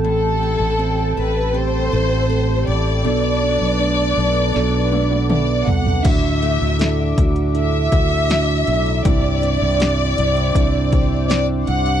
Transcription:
<<
  \new Staff \with { instrumentName = "Analog synth pad" } { \time 4/4 \key d \mixolydian \tempo 4 = 80 <a' g'' a''>1 | <b' a'' d'''>1 | <fis' d'''>1 | <c'' d'''>1 | }
  \new Staff \with { instrumentName = "Violin section" } { \time 4/4 \key d \mixolydian a'4. b'8 c''4. d''8~ | d''2. d''8 fis''8 | e''4. r8 e''2 | d''2. d''8 fis''8 | }
  \new Staff \with { instrumentName = "Steel-string acoustic guitar" } { \time 4/4 \key d \mixolydian a,8 e'8 c'8 a'8 g8 e'8 a'8 e'8 | b,8 d'8 a8 a'8 fis8 d'8 a'8 d'8 | <d fis'>8 a8 d'8 fis'8 d'8 fis'8 d'8 a8 | <c g'>8 c'8 d'8 g'8 d'8 g'8 d'8 c'8 | }
  \new Staff \with { instrumentName = "Tine electric piano" } { \time 4/4 \key d \mixolydian <c' g' a'>4 <c' g' a'>4 <c' g' a'>8 <c' g' a'>8 <c' g' a'>4 | <b d' a'>4 <b d' b'>4 <b d' a'>8 <b d' a'>8 <b d' b'>4 | <d' e' fis'>4 <d' e' a'>4 <d' e' a'>4 <d' e' fis'>4 | <c' d' e'>4 <c' d' g'>4 <c' d' e'>4 <c' d' g'>4 | }
  \new Staff \with { instrumentName = "Tine electric piano" } { \clef bass \time 4/4 \key d \mixolydian <a, e>4 r2. | <b, fis>4. r4 a''16 fis''16 e''8 d''8 | a,4. r2 r8 | g,4. r2 r8 | }
  \new Staff \with { instrumentName = "Fretless electric bass" } { \clef bass \time 4/4 \key d \mixolydian a,,8. a,,8. a,,4 a,,4 a,,8 | b,,8. b,,8. b,,8 b,,4. c,8 | d,8. d,8. d,4 d,4 b,,8 | c,8. c,8. c,8 c,4. c,8 | }
  \new DrumStaff \with { instrumentName = "Drums" } \drummode { \time 4/4 r4 r4 r4 r4 | r4 r4 sn8 tommh16 tommh16 toml8 tomfh16 tomfh16 | <cymc hh bd>8 hh8 <hh sn>8 <hh bd>16 hh16 hh8 <hh bd>8 <hh sn>8 hh16 hh16 | <hh bd>8 hh8 <hh sn>8 hh16 hh16 <hh bd>8 <hh bd>8 <hh sn>8 hh16 hh16 | }
>>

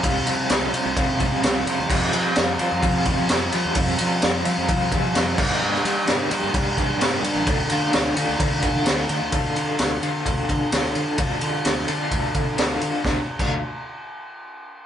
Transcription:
<<
  \new Staff \with { instrumentName = "Overdriven electric guitar" } { \time 4/4 \key d \minor \tempo 4 = 129 <c f g c' f'>8 <c f g c' f'>8 <c f g c' f'>8 <c f g c' f'>8 <c f g c' f'>8 <c f g c' f'>8 <c f g c' f'>8 <c f g c' f'>8 | <f g c' f'>8 <f g c' f'>8 <f g c' f'>8 <f g c' f'>8 <f g c' f'>8 <f g c' f'>8 <f g c' f'>8 <f g c' f'>8 | <f g c' f'>8 <f g c' f'>8 <f g c' f'>8 <f g c' f'>8 <f g c' f'>8 <f g c' f'>8 <f g c' f'>8 <g, d g bes d' g'>8 | <g, d g bes d' g'>8 <g, d g bes d' g'>8 <g, d g bes d' g'>8 <g, d g bes d' g'>8 <g, d g bes d' g'>8 <g, d g bes d' g'>8 <g, d g bes d' g'>8 <g, d g bes d' g'>8 |
<d a d' f'>8 <d a d' f'>8 <d a d' f'>8 <d a d' f'>8 <d a d' f'>8 <d a d' f'>8 <d a d' f'>8 <d a d' f'>8 | <d d' f' a'>4. <d d' f' a'>4. <d d' f' a'>4 | <d d' f' a'>4. <d d' f' a'>4. <d d' f' a'>4 | <d a d' f'>16 r8 <d a d' f'>8 r2 r8. | }
  \new Staff \with { instrumentName = "Fingered electric bass" } { \clef bass \time 4/4 \key d \minor c,8 c8 c,8 c16 c,16 c8 c,16 c16 c,8 c16 e,16 | f,8 f8 f,8 f16 f,16 f8 f,16 f16 f,8 f16 f,16 | f,8 f8 f,8 f16 f,16 f8 f,16 f16 f,8 g,16 g,16 | g,8 g8 g,8 g16 g,16 g8 g,16 g16 g,8 g16 a,,16 |
d,8 d8 d,8 d16 d,16 d8 d,16 d16 d,8 d16 d,16 | d,8 d8 d,8 d8 d,8 d16 r16 d,8 d16 r16 | d,8 d8 d,8 d8 d,8 d16 r16 d,8 d16 r16 | d,16 r8 d,8 r2 r8. | }
  \new DrumStaff \with { instrumentName = "Drums" } \drummode { \time 4/4 <bd cymr>8 cymr8 <cymr sn>8 cymr8 <bd cymr>8 <bd cymr>8 <cymr sn>8 cymr8 | <cymc bd>8 cymr8 <cymr sn>8 cymr8 <bd cymr>8 <bd cymr>8 <cymr sn>8 cymr8 | <bd cymr>8 cymr8 <cymr sn>8 cymr8 <bd cymr>8 <bd cymr>8 <cymr sn>8 <cymc bd>8 | r16 sn16 cymr8 <cymr sn>8 cymr8 <bd cymr>8 <bd cymr>8 <cymr sn>8 cymr8 |
<bd cymr>8 cymr8 <cymr sn>8 cymr8 <bd cymr>8 <bd cymr>8 <cymr sn>8 cymr8 | <bd cymr>8 cymr8 <cymr sn>8 cymr8 <bd cymr>8 <bd cymr>8 <cymr sn>8 cymr8 | <bd cymr>8 cymr8 <cymr sn>8 cymr8 <bd cymr>8 <bd cymr>8 <cymr sn>8 cymr8 | <bd sn>8. <cymc bd>16 r4 r4 r4 | }
>>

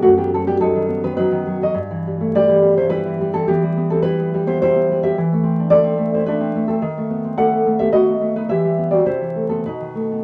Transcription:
\new Staff \with { instrumentName = "Nylon-string guitar" } { \time 3/4 \key e \minor \tempo 4 = 106 << { <a fis'>16 <b g'>16 <c' a'>16 <b g'>16 <dis' a'>8. <dis' b'>16 <dis' b'>8. <fis' dis''>16 | r4 <g' d''>8. <e' c''>16 <e' b'>8. <c' a'>16 | <b g'>8. <c' a'>16 <e' b'>8. <e' c''>16 <e' c''>8. <g' e''>16 | r4 <a' d''>8. <e' c''>16 <d' b'>8. <c' a'>16 |
r4 <a' fis''>8. <g' e''>16 <fis' dis''>8. <dis' b'>16 | <g' e''>8. <fis' d''>16 <e' c''>8. <c' a'>16 <dis' b'>4 | } \\ { fis,16 dis16 fis16 g16 fis16 dis16 b16 dis16 fis16 dis16 fis16 dis16 | g,16 e16 g16 a16 g16 e16 b16 e16 g16 e16 g16 e16 | e16 g16 b8 g16 b16 g16 b16 g16 b16 g16 b16 | e16 a16 c'16 d'16 a16 c'16 a16 c'16 a16 c'16 a8 |
dis16 a16 b16 c'16 a16 b16 a16 b16 a16 b16 a16 b16 | e16 g16 b16 c'16 c16 e16 a16 b16 b,16 dis16 a16 b16 | } >> }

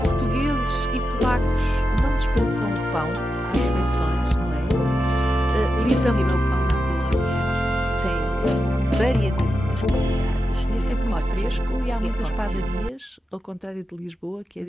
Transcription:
<<
  \new Staff \with { instrumentName = "Horn section" } { \time 6/8 \key f \major \tempo 4. = 50 << { d''4. c''4. | bes'4 g'8 gis'4 r8 | d''4. c''4 c''8 | f''2 r4 |
r2. | } \\ { a'4. <ees' a'>4. | <d' f'>4. <d' f'>4. | <f' a'>4. <e' g'>4. | <a' c''>2 r4 |
r2. | } >> }
  \new Staff \with { instrumentName = "Upright piano" } { \time 6/8 \key f \major <a e' f' c''>4 r8 <a ees' f' bes' c''>4 r8 | <bes d' f' bes'>4 r8 <gis d' f' b'>4 r8 | <a c' f' bes' c''>4 r8 <bes e' g' c''>4 r8 | <a c' f' c''>4 r8 <a c' f' d''>4 r8 |
<a e' f' c''>2. | }
  \new Staff \with { instrumentName = "Upright piano" } { \clef bass \time 6/8 \key f \major a''16 r2 r8. | bes,4. b,4. | c4. c4. | r2 e''8 c'''8 |
f,2. | }
  \new Staff \with { instrumentName = "Tonewheel organ" } { \time 6/8 \key f \major << { c''2.~ | c''4. gis'4. | a'4. g'4. | f'2. |
<f a c' a'>2. | } \\ { e''4. ees'4. | d'2. | c'2.~ | c'2. |
r2. | } >> }
  \new Staff \with { instrumentName = "Tonewheel organ" } { \time 6/8 \key f \major << { c'2. | bes4. b4. | a4. bes4. | a2. |
r2. | } \\ { f2.~ | f4. f4.~ | f4. g4.~ | g2. |
r2. | } >> }
  \new Staff \with { instrumentName = "Upright bass" } { \clef bass \time 6/8 \key f \major f,,4. f,,4. | bes,,4. b,,4. | c,4. c,4. | f,,4. c,4. |
f,,2. | }
  \new DrumStaff \with { instrumentName = "Drums" } \drummode { \time 6/8 <hh bd>8 hh8 hh8 <hh sn>8 hh8 <hh bd>8 | <hh bd>8 hh8 hh8 <hh sn>8 hh8 <hh bd>8 | <hh bd>8 hh8 hh8 <hh sn>8 hh8 <hh bd>8 | <hh bd>8 hh8 hh8 sn8 sn16 toml16 tomfh8 |
<cymc bd>4. r4. | }
>>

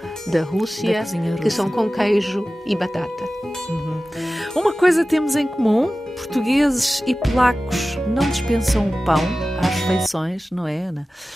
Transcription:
<<
  \new Staff \with { instrumentName = "Upright piano" } { \time 3/4 \key fis \major \tempo 4 = 125 r2. | r2. | r2. | r2. |
r2. | dis''4 eis''4 gis''4 | cis''4 dis''4 fis''4 | }
  \new Staff \with { instrumentName = "Fiddle" } { \time 3/4 \key fis \major r2. | r2. | r2. | r2. |
r2. | r2. | r4 fis'4 b'4 | }
  \new Staff \with { instrumentName = "Ukulele" } { \time 3/4 \key fis \major r2. | r2. | r2. | r2. |
r2. | eis'8 ais'8 eis'8 cis''8 eis'8 eis''8 | dis'8 b'8 dis'8 cis''8 dis'8 dis''8 | }
  \new Staff \with { instrumentName = "Steel-string acoustic guitar" } { \time 3/4 \key fis \major << { gis'16 ais'16 gis'8 gis'8 gis'8 cis'8 gis'8 | <b fis' b'>8 b'8 b'8 b'8 fis'8 b'8 | b'8 b'8 gis'16 b'16 b'4. | gis'16 ais'16 gis'8 gis'8 gis'8 cis'8 gis'8 |
ais'8 gis'8 gis'8 gis'8 cis'8 gis'8 | <gis cis' eis' ais'>8 eis'4 cis'8 dis'16 eis'16 ais'8 | r8 fis'4 dis'8 dis'16 fis'16 cis''8 | } \\ { fis,4 fis4 cis4 | e4 b4 e4 | e4 b4 dis8 e8 | fis,4 fis4 cis4 |
fis,4 fis4 cis4 | cis4 gis4 gis,4 | b,4 fis4 fis4 | } >> }
  \new Staff \with { instrumentName = "Fingered electric bass" } { \clef bass \time 3/4 \key fis \major r2. | r2. | r2. | r2. |
r2. | cis,2 cis,4 | b,,2 fis,4 | }
  \new DrumStaff \with { instrumentName = "Drums" } \drummode { \time 3/4 r4 r4 r4 | r4 r4 r4 | r4 r4 r4 | r4 r4 r4 |
r4 r4 r4 | <hh bd sn>4 <hh sn>4 <hh sn>4 | <hh bd sn>4 <hh sn>4 <hh sn>4 | }
>>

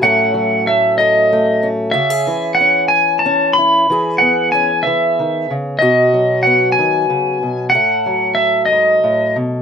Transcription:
<<
  \new Staff \with { instrumentName = "Pedal steel guitar" } { \time 6/8 \key fis \dorian \tempo 4. = 62 fis''4 e''8 dis''4 r8 | e''4 fis''8 gis''8 a''8 b''8~ | b''8 fis''8 gis''8 e''4 r8 | dis''4 fis''8 gis''4. |
fis''4 e''8 dis''4 r8 | }
  \new Staff \with { instrumentName = "Steel-string acoustic guitar" } { \clef bass \time 6/8 \key fis \dorian << { <fis a cis' a'>4 a8 a'8 a8 cis'8 | fis'16 gis'8. cis'4 cis'8 e'8 | gis'4 cis'16 r4. r16 | fis'4 b2 |
a'2. | } \\ { a,8 fis2~ fis8 | cis8 e2~ e8 | e8 b4 e8 dis8 cis8 | b,8 fis4 dis8 cis8 b,8 |
a,8 fis4 gis,8 a,8 b,8 | } >> }
>>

